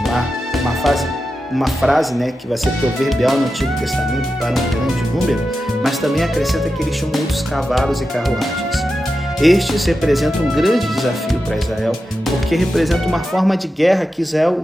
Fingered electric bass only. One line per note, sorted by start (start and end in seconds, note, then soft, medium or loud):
0.06 0.28 E1 loud
0.54 0.76 E1 medium
0.86 1.08 E1 loud
1.67 1.89 E1 loud
2.63 2.90 A1 loud
3.12 3.25 A2 medium
3.60 3.86 D2 medium
3.92 4.24 C#2 medium
4.24 4.51 B1 medium
4.55 4.82 E1 medium
4.88 5.14 A#1 medium
5.20 5.46 A1 loud
5.68 5.82 A2 medium
6.17 6.43 A1 loud
6.49 6.75 A1 loud
6.81 7.07 C#2 medium
7.29 7.45 A1 medium
7.45 7.61 B1 medium
7.61 7.74 A#1 medium
7.78 8.04 A1 loud
8.26 8.39 A2 medium
8.74 9.00 D2 medium
9.07 9.33 C#2 medium
9.38 9.64 B1 loud
9.70 9.96 G#1 medium
10.02 10.28 A#1 medium
10.34 10.60 A1 loud
10.82 10.95 A2 medium
11.30 11.57 A1 medium
11.78 11.92 A2 loud
12.11 12.24 A2 medium
12.27 12.40 B1 loud
12.59 12.76 B1 medium
12.76 12.89 A#1 loud
12.91 13.18 A1 loud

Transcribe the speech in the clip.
mar, uma, fase, uma frase né, que vai ser proverbial no Antigo Testamento para um grande número, mas também acrescenta que eles tinham muitos cavalos e carruagens. Estes representam um grande desafio para Israel, porque representam uma forma de guerra que Israel